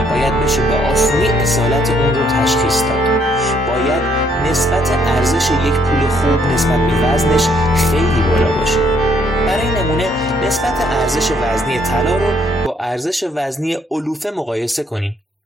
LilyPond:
<<
  \new Staff \with { instrumentName = "Pipe organ" } { \time 4/4 \key f \major \tempo 4 = 114 a''8 a'8 g'8 a'8 bes''8 bes'8 a'8 bes'8 | a''8 a'8 g'8 a'8 g''8 g'8 f'8 g'8 | a''8 a'8 g'8 a'8 a''8 a'8 g'8 a'8 | a''8 a'8 g'8 a'8 a''8 a'8 g'8 a'8 |
a''8 a'8 g'8 a'8 bes''8 bes'8 bes''8 bes'8 | a''8 a'8 g'8 a'8 a''8 a'8 g'8 a'8 | }
  \new Staff \with { instrumentName = "Pipe organ" } { \clef bass \time 4/4 \key f \major << { \tuplet 3/2 { d,8 a,8 r8 a8 g8 a8 bes,8 g8 r8 bes8 a8 bes8 } | \tuplet 3/2 { c8 c'8 r8 a8 g8 a8 c8 g8 r8 c'8 bes8 c'8 } | \tuplet 3/2 { f,8 c8 r8 c'8 bes8 c'8 f,8 c8 r8 c'8 bes8 c'8 } | \tuplet 3/2 { e,8 e8 r8 a8 g8 a8 e,8 e8 r8 a8 g8 a8 } |
\tuplet 3/2 { d,8 a,8 r8 a8 g8 a8 bes,8 bes8 r8 c8 bes8 r8 } | \tuplet 3/2 { f,8 c8 r8 a8 g8 a8 f,8 c8 r8 a8 g8 a8 } | } \\ { d,,2 bes,,2 | c,2 c,2 | f,,2 f,,2 | e,,2 e,,2 |
d,,2 bes,,4 c,4 | f,,2 f,,2 | } >> }
>>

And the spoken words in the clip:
باید بشه به آسونی اصالت اون رو تشخیص داد. باید نسبت ارزش یک پول خوب نسبت به وزنش خیلی بالا باشه. برای نمونه نسبت ارزش وزنی طلا رو با ارزش وزنی علوفه مقایسه کنیم.